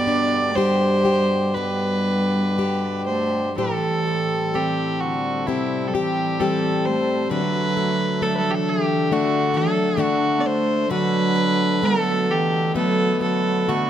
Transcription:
0.00 3.58 G2 medium
0.00 3.54 B2 medium
0.00 3.54 D3 medium
0.00 0.56 B3 medium
0.00 3.54 G4 medium
0.00 0.57 D5 loud
0.07 0.55 D4 medium
0.54 1.54 G3 medium
0.54 2.57 D4 medium
0.54 1.05 G4 medium
0.54 1.56 C5 medium
1.05 2.58 G4 medium
1.54 3.07 G3 medium
1.54 2.58 B3 soft
1.54 3.05 B4 medium
2.58 3.68 D4 soft
2.58 3.58 G4 medium
3.06 3.54 A3 medium
3.06 3.53 C5 medium
3.57 7.32 A2 medium
3.57 4.56 E3 medium
3.57 7.29 G3 medium
3.57 7.28 C4 medium
3.57 4.55 G4 soft
3.57 4.56 A4 medium
3.57 12.72 A4 medium
4.08 4.53 G3 soft
4.54 5.04 E3 medium
4.54 5.46 G3 soft
4.54 5.47 C4 soft
4.54 5.02 G4 medium
5.01 5.51 D3 medium
5.01 5.48 F#4 medium
5.47 5.90 C3 medium
5.47 6.40 G3 soft
5.47 6.39 C4 medium
5.47 5.89 E4 medium
5.47 5.94 G4 soft
5.88 5.96 F#3 soft
5.88 5.95 A4 medium
5.93 6.40 E3 medium
5.93 6.41 G4 medium
6.40 6.87 E3 medium
6.40 7.41 G3 soft
6.40 7.41 C4 medium
6.40 7.31 G4 medium
6.40 6.87 A4 medium
6.85 7.30 A3 medium
6.85 7.31 C5 medium
7.30 10.89 D3 medium
7.30 8.22 F#3 medium
7.30 10.87 A3 medium
7.30 10.87 D4 medium
7.30 9.13 F#4 medium
7.30 8.24 B4 loud
7.77 8.22 A3 medium
8.22 8.34 F#3 medium
8.22 9.11 A3 soft
8.22 9.12 D4 soft
8.22 8.37 A4 medium
8.32 8.49 F#3 medium
8.32 8.37 G3 soft
8.32 8.40 B4 medium
8.38 8.52 A4 medium
8.48 8.51 E3 soft
8.48 8.68 F#3 medium
8.48 8.56 G4 medium
8.55 8.71 A4 medium
8.67 9.10 E3 medium
8.67 9.14 G4 medium
9.09 9.57 D3 medium
9.09 9.97 A3 medium
9.09 9.98 D4 medium
9.09 9.58 F#4 medium
9.13 9.54 F#4 medium
9.54 10.02 F#3 medium
9.54 9.99 F#4 medium
9.54 10.02 A4 medium
9.97 10.40 D3 medium
9.97 11.35 A3 medium
9.97 11.83 D4 medium
9.97 10.91 F#4 medium
9.97 10.42 F#4 medium
10.38 10.47 B3 medium
10.38 10.48 D5 medium
10.46 10.91 A3 medium
10.46 10.91 C5 medium
10.91 13.89 B2 medium
10.91 13.89 D3 medium
10.91 11.83 F#3 medium
10.91 11.83 F#4 soft
10.91 11.86 B4 loud
11.36 11.81 A3 medium
11.83 12.30 F#3 medium
11.83 12.74 A3 medium
11.83 12.75 B3 medium
11.83 12.32 A4 loud
12.29 12.75 E3 medium
12.29 12.75 G4 medium
12.75 13.19 F#3 medium
12.75 13.68 A3 medium
12.75 13.69 B3 medium
12.75 13.20 F#4 medium
12.75 13.19 A4 medium
12.75 13.89 B4 medium
13.21 13.69 F#3 medium
13.21 13.68 F#4 medium
13.21 13.70 A4 medium
13.67 13.89 D3 medium
13.67 13.89 A3 medium
13.67 13.89 B3 soft
13.67 13.89 F#4 medium

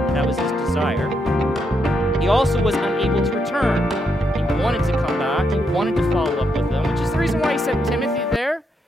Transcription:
0.00 0.27 F3 medium
0.00 0.27 A#3 medium
0.00 4.46 A#3 medium
0.00 0.27 C4 medium
0.00 0.27 G4 medium
0.00 0.35 C5 loud
0.00 6.81 F5 medium
0.00 4.46 G5 medium
0.00 1.83 C6 medium
0.09 0.31 C2 medium
0.09 muted clean electric guitar stroke soft
0.09 cajon bass medium
0.23 0.34 A#3 medium
0.38 1.10 F3 medium
0.38 1.10 A#3 medium
0.38 0.48 A#3 medium
0.38 1.10 C4 medium
0.38 1.00 A#4 medium
0.38 1.10 A5 medium
0.38 cajon slap medium
0.52 muted clean electric guitar stroke soft
0.68 0.90 F2 medium
0.68 cajon slap soft
0.82 0.92 G3 medium
0.97 1.59 G4 loud
0.97 cajon bass medium
0.97 cajon slap medium
1.12 1.22 A#3 medium
1.12 cajon slap soft
1.25 1.48 D2 medium
1.25 1.82 F3 medium
1.25 1.83 A#3 medium
1.25 1.85 C4 medium
1.25 1.84 G4 medium
1.25 muted clean electric guitar stroke soft
1.25 cajon bass medium
1.41 1.52 C4 medium
1.56 1.86 A4 loud
1.56 cajon slap medium
1.71 1.82 C2 medium
1.84 1.96 G1 medium
1.84 2.57 F3 medium
1.84 2.57 A#3 medium
1.84 2.57 D4 medium
1.84 1.96 D4 medium
1.84 2.57 G4 medium
1.84 3.29 A#4 loud
1.84 8.36 D6 medium
1.84 cajon bass medium
2.00 2.11 F#1 medium
2.14 2.37 G1 medium
2.14 2.25 G3 medium
2.14 cajon slap soft
2.44 2.66 G1 medium
2.44 muted clean electric guitar stroke soft
2.44 cajon bass medium
2.59 2.69 F3 medium
2.73 3.45 F3 medium
2.73 3.45 A#3 medium
2.73 3.46 D4 medium
2.73 3.46 G4 medium
2.73 muted clean electric guitar stroke soft
2.73 cajon slap medium
3.03 3.25 C2 medium
3.03 3.14 F3 medium
3.03 cajon slap soft
3.18 3.28 G3 medium
3.32 3.43 A#3 medium
3.32 3.88 D5 loud
3.32 cajon slap medium
3.46 muted clean electric guitar stroke soft
3.46 cajon slap soft
3.61 3.84 A#1 medium
3.61 4.33 F3 medium
3.61 4.34 A#3 medium
3.61 4.34 D4 medium
3.61 4.34 A4 medium
3.61 cajon slap soft
3.77 3.87 F3 medium
3.91 4.02 G3 medium
3.91 4.52 D5 loud
3.91 cajon slap loud
4.06 4.17 G1 medium
4.20 4.31 G1 medium
4.20 muted clean electric guitar stroke soft
4.20 cajon slap soft
4.35 4.46 G#1 medium
4.35 4.46 A#3 medium
4.49 4.72 A1 loud
4.49 4.97 F3 medium
4.49 4.97 C4 medium
4.49 4.98 D4 medium
4.49 4.60 D4 medium
4.49 4.98 A4 medium
4.49 6.83 C5 medium
4.49 5.09 C5 loud
4.49 8.36 A5 medium
4.49 cajon bass loud
4.79 5.01 A1 medium
4.79 muted clean electric guitar stroke soft
4.79 cajon bass medium
4.94 5.04 C4 medium
5.08 5.80 F3 medium
5.08 5.81 C4 medium
5.08 5.19 C4 medium
5.08 5.81 D4 medium
5.08 5.81 A4 medium
5.08 5.62 A4 medium
5.08 cajon slap loud
5.23 muted clean electric guitar stroke soft
5.38 5.60 D2 medium
5.38 cajon slap soft
5.52 5.63 G3 medium
5.61 5.70 G4 medium
5.67 6.29 F4 medium
5.67 cajon bass medium
5.67 cajon slap medium
5.82 5.92 A3 medium
5.82 cajon slap soft
5.96 6.19 A1 medium
5.96 6.69 F3 medium
5.96 6.69 C4 medium
5.96 6.69 D4 medium
5.96 6.69 C5 medium
5.96 muted clean electric guitar stroke soft
5.96 cajon bass medium
6.12 6.22 C4 medium
6.26 6.55 A4 loud
6.26 cajon slap medium
6.41 6.52 G1 medium
6.55 6.67 G#1 medium
6.55 6.66 D4 medium
6.55 7.99 A#4 loud
6.55 cajon slap soft
6.70 6.81 A1 medium
6.84 7.07 A#1 medium
6.84 7.33 F3 medium
6.84 7.33 A#3 medium
6.84 8.36 A#3 medium
6.84 6.95 A#3 medium
6.84 7.33 D4 medium
6.84 8.36 F5 medium
6.84 7.33 A5 medium
6.84 cajon bass loud
7.14 7.36 A#1 medium
7.14 muted clean electric guitar stroke soft
7.14 cajon bass medium
7.29 7.40 A3 medium
7.43 8.16 F3 medium
7.43 8.16 A#3 medium
7.43 8.16 D4 medium
7.43 8.16 G4 medium
7.43 muted clean electric guitar stroke soft
7.43 cajon slap medium
7.73 7.95 D2 medium
7.73 7.83 G3 medium
7.73 cajon slap soft
7.88 7.98 A3 medium
8.02 8.13 A#3 medium
8.02 8.36 D5 loud
8.02 cajon slap medium
8.17 muted clean electric guitar stroke soft
8.17 cajon slap soft
8.31 8.36 A#1 medium
8.31 8.36 F3 medium
8.31 8.36 A#3 medium
8.31 8.36 D4 medium
8.31 8.36 A4 medium
8.31 cajon slap soft

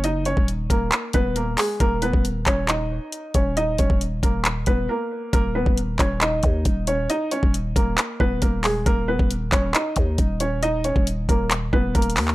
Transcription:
0.00 0.35 F#1 loud
0.00 closed hi-hat medium
0.04 0.25 D#4 medium
0.04 0.24 D#5 loud
0.25 0.47 C#4 medium
0.25 0.46 C#5 medium
0.25 closed hi-hat medium
0.37 0.69 D#1 loud
0.37 kick medium
0.48 closed hi-hat medium
0.70 0.91 D#1 loud
0.70 1.12 A#3 medium
0.70 1.11 A#4 medium
0.70 kick medium
0.70 closed hi-hat medium
0.92 clap loud
0.92 closed hi-hat medium
1.13 1.56 D#1 loud
1.13 1.35 B3 medium
1.13 1.34 B4 medium
1.13 kick medium
1.13 closed hi-hat medium
1.36 1.57 A#3 medium
1.36 1.56 A#4 medium
1.36 closed hi-hat medium
1.58 1.79 G#3 medium
1.58 1.78 G#4 medium
1.58 clap loud
1.58 open hi-hat medium
1.80 2.12 D#1 loud
1.80 2.01 A#3 medium
1.80 2.00 A#4 loud
1.80 kick loud
1.80 closed hi-hat medium
2.02 2.23 B3 medium
2.02 2.23 B4 medium
2.02 closed hi-hat medium
2.13 2.45 D#1 loud
2.13 kick loud
2.25 closed hi-hat medium
2.46 2.99 D#1 loud
2.46 2.67 C#4 medium
2.46 2.67 C#5 medium
2.46 kick medium
2.46 clap medium
2.46 closed hi-hat medium
2.68 3.31 D#4 medium
2.68 3.31 D#5 medium
2.68 clap loud
2.68 closed hi-hat medium
3.12 closed hi-hat medium
3.34 3.77 D#1 loud
3.34 3.55 C#4 medium
3.34 3.55 C#5 medium
3.34 kick loud
3.34 closed hi-hat medium
3.57 3.77 D#4 medium
3.57 3.77 D#5 loud
3.57 closed hi-hat medium
3.78 3.89 D#1 loud
3.78 4.00 C#4 medium
3.78 3.99 C#5 medium
3.78 kick medium
3.78 closed hi-hat medium
3.90 4.22 D#1 loud
3.90 kick medium
4.01 closed hi-hat medium
4.23 4.65 D#1 loud
4.23 4.44 A#3 medium
4.23 4.43 A#4 medium
4.23 kick medium
4.23 closed hi-hat medium
4.45 clap loud
4.45 closed hi-hat medium
4.66 4.88 D#1 loud
4.66 4.88 B3 medium
4.66 4.87 B4 medium
4.66 kick medium
4.66 closed hi-hat medium
4.89 5.31 A#3 medium
4.89 5.31 A#4 medium
5.33 5.65 D#1 loud
5.33 5.54 A#3 medium
5.33 5.53 A#4 loud
5.33 kick loud
5.33 closed hi-hat medium
5.55 5.76 B3 medium
5.55 5.75 B4 medium
5.66 5.98 D#1 loud
5.66 kick loud
5.78 closed hi-hat medium
5.99 6.42 D#1 loud
5.99 6.20 C#4 medium
5.99 6.20 C#5 medium
5.99 kick medium
5.99 clap medium
5.99 closed hi-hat medium
6.21 6.84 D#4 medium
6.21 6.84 D#5 medium
6.21 clap loud
6.21 closed hi-hat medium
6.43 6.65 D#2 loud
6.43 kick medium
6.43 closed hi-hat medium
6.65 7.08 D#1 loud
6.65 kick medium
6.65 closed hi-hat medium
6.87 7.08 C#4 medium
6.87 7.08 C#5 medium
6.87 closed hi-hat medium
7.10 7.30 D#4 medium
7.10 7.30 D#5 loud
7.10 closed hi-hat medium
7.31 7.52 C#4 medium
7.31 7.52 C#5 medium
7.31 closed hi-hat medium
7.43 7.75 D#1 loud
7.43 kick loud
7.54 closed hi-hat medium
7.76 7.97 D#1 loud
7.76 8.18 A#3 medium
7.76 8.17 A#4 medium
7.76 kick medium
7.76 closed hi-hat medium
7.98 clap loud
7.98 closed hi-hat medium
8.20 8.41 D#1 loud
8.20 8.41 B3 medium
8.20 8.40 B4 loud
8.20 kick loud
8.42 8.84 D#1 loud
8.42 8.63 A#3 medium
8.42 8.62 A#4 medium
8.42 kick medium
8.42 closed hi-hat medium
8.64 8.85 G#3 medium
8.64 8.84 G#4 medium
8.64 clap loud
8.64 open hi-hat medium
8.86 9.18 D#1 loud
8.86 9.07 A#3 medium
8.86 9.06 A#4 loud
8.86 kick loud
8.86 closed hi-hat medium
9.08 9.29 B3 medium
9.08 9.28 B4 medium
9.19 9.51 D#1 loud
9.19 kick loud
9.31 closed hi-hat medium
9.52 9.74 D#1 loud
9.52 9.73 C#4 medium
9.52 9.73 C#5 medium
9.52 kick medium
9.52 clap loud
9.52 closed hi-hat medium
9.74 10.37 D#4 medium
9.74 10.37 D#5 medium
9.74 clap loud
9.74 closed hi-hat medium
9.96 10.18 D#2 loud
9.96 kick loud
9.96 closed hi-hat medium
10.18 10.93 D#1 loud
10.18 kick medium
10.18 closed hi-hat medium
10.40 10.61 C#4 medium
10.40 10.61 C#5 medium
10.40 closed hi-hat medium
10.63 10.83 D#4 medium
10.63 10.83 D#5 loud
10.63 closed hi-hat medium
10.84 11.05 C#4 medium
10.84 11.05 C#5 medium
10.84 closed hi-hat medium
10.96 11.27 D#1 loud
10.96 kick loud
11.07 closed hi-hat medium
11.29 11.71 D#1 loud
11.29 11.50 A#3 medium
11.29 11.49 A#4 medium
11.29 kick loud
11.29 closed hi-hat medium
11.51 clap loud
11.51 closed hi-hat medium
11.73 11.94 D#1 loud
11.73 11.94 B3 medium
11.73 11.93 B4 medium
11.73 kick loud
11.95 12.19 D#1 loud
11.95 12.35 A#3 medium
11.95 12.35 A#4 medium
11.95 kick medium
11.95 closed hi-hat medium
12.02 closed hi-hat medium
12.10 closed hi-hat medium
12.17 12.35 D#2 loud
12.17 clap loud
12.17 open hi-hat medium
12.28 clap medium

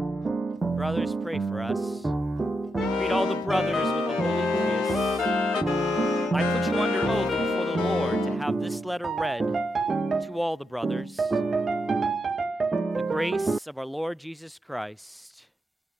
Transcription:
0.00 0.21 A#1 medium
0.00 0.21 D3 medium
0.25 0.49 G#3 soft
0.25 0.49 A#3 soft
0.25 0.50 C4 soft
0.25 0.50 D4 medium
0.61 0.92 F1 medium
0.96 1.21 G#3 medium
0.96 1.21 A#3 soft
0.96 1.21 C4 soft
0.96 1.21 D4 medium
1.33 1.64 G2 medium
1.69 1.92 G#3 soft
1.69 1.93 B3 soft
1.69 1.93 F4 soft
1.69 1.93 G4 medium
2.04 2.35 D2 medium
2.04 2.35 D3 medium
2.39 2.63 G#3 soft
2.39 2.63 B3 soft
2.39 2.63 F4 soft
2.39 2.63 G4 soft
2.75 3.06 C2 medium
2.75 3.44 G3 medium
2.75 3.44 C4 medium
2.75 3.44 D#4 medium
2.75 3.44 A#4 medium
3.11 3.35 A#3 soft
3.11 3.35 C4 soft
3.11 3.35 D#4 soft
3.47 3.78 G1 medium
3.47 3.71 A#3 medium
3.47 3.71 D#4 medium
3.47 3.71 G4 medium
3.47 3.71 D5 loud
3.73 4.04 C4 medium
3.73 4.05 G4 medium
3.73 4.04 A#4 medium
3.73 4.04 D#5 loud
3.82 4.06 A#3 soft
3.82 4.06 C4 soft
3.82 4.07 D#4 medium
4.08 4.19 A#3 medium
4.08 4.20 D#4 medium
4.08 4.20 G4 medium
4.08 4.20 D5 medium
4.18 4.49 F2 medium
4.18 4.91 A3 medium
4.18 4.91 D#4 medium
4.18 4.91 G4 medium
4.18 4.91 C5 loud
4.54 4.77 G3 soft
4.54 4.78 A3 soft
4.54 4.78 D#4 soft
4.54 4.78 F4 soft
4.89 5.20 C2 medium
4.93 5.14 C4 medium
4.93 5.14 G4 medium
4.93 5.14 A4 medium
4.93 5.14 D#5 loud
5.18 5.51 D#4 medium
5.18 5.51 A4 medium
5.18 5.51 C5 medium
5.18 5.51 F5 loud
5.25 5.49 G3 soft
5.25 5.49 A3 soft
5.25 5.49 D#4 soft
5.25 5.49 F4 medium
5.54 5.59 C4 medium
5.54 5.58 G4 medium
5.54 5.58 A4 medium
5.54 5.58 D#5 medium
5.61 5.91 A#1 medium
5.61 5.92 D3 medium
5.65 6.30 F3 medium
5.65 6.30 C4 medium
5.65 6.31 D4 medium
5.65 6.30 G#4 loud
5.97 6.20 G#3 soft
5.97 6.21 A#3 soft
5.97 6.21 C4 soft
5.97 6.21 D4 medium
6.31 6.62 F1 medium
6.31 6.62 F2 medium
6.38 6.68 G#3 medium
6.38 6.68 D4 medium
6.38 6.68 F4 medium
6.38 6.68 C5 loud
6.66 6.91 G#3 soft
6.66 6.91 A#3 soft
6.66 6.91 C4 soft
6.66 6.91 D4 medium
6.71 7.06 G#3 medium
6.71 7.05 D4 medium
6.71 7.05 F4 medium
6.71 7.05 A#4 medium
7.02 7.33 C2 medium
7.02 7.33 C3 medium
7.07 7.27 A#3 medium
7.07 7.27 D#4 medium
7.07 7.27 G4 medium
7.07 7.27 C5 medium
7.28 7.73 G3 medium
7.28 7.73 C4 medium
7.28 7.73 D#4 medium
7.28 7.72 A#4 medium
7.38 7.62 A#3 soft
7.38 7.62 C4 soft
7.38 7.63 D#4 medium
7.75 8.05 F2 medium
7.75 8.30 G3 medium
7.75 8.30 C4 medium
7.75 8.30 D#4 medium
7.75 8.30 A4 medium
8.12 8.35 G3 soft
8.12 8.35 A3 soft
8.12 8.35 D4 soft
8.12 8.35 D#4 soft
8.12 8.35 F4 medium
8.47 8.73 A#2 soft
8.47 8.73 G#3 soft
8.47 8.73 D4 medium
9.04 9.17 A#5 medium
9.18 9.39 G#5 medium
9.40 9.51 A#2 soft
9.40 9.52 G#3 soft
9.40 9.52 D4 soft
9.40 9.53 C5 medium
9.54 9.75 F5 medium
9.75 9.88 G#5 medium
9.88 10.14 D#3 soft
9.88 10.15 G3 soft
9.88 10.15 C#4 medium
9.88 10.11 G5 medium
10.11 10.19 D#5 medium
10.83 10.94 D#3 soft
10.83 10.95 G3 soft
10.83 10.95 C#4 soft
11.19 11.31 D#5 medium
11.30 11.86 A#2 soft
11.30 11.86 G#3 soft
11.30 11.87 D4 medium
11.30 11.54 D5 medium
11.53 11.66 D#5 medium
11.67 11.88 F5 medium
11.88 12.00 A#2 soft
11.88 12.01 G#3 soft
11.88 12.00 D4 soft
11.88 12.02 G5 medium
12.02 12.24 G#5 medium
12.24 12.37 G5 medium
12.38 12.60 F5 medium
12.60 12.73 D#5 medium
12.71 13.40 F3 soft
12.71 13.40 G#3 soft
12.71 13.40 D#4 medium
12.71 12.95 D5 medium
12.95 13.08 C5 medium
13.10 13.31 A#4 medium
13.32 13.44 G4 medium
13.46 13.58 A#2 soft
13.46 13.58 G#3 soft
13.46 13.58 D4 medium
13.46 13.58 G#4 medium

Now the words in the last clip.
Brothers, pray for us. Greet all the brothers with a holy kiss. I put you under oath before the Lord to have this letter read to all the brothers. The grace of our Lord Jesus Christ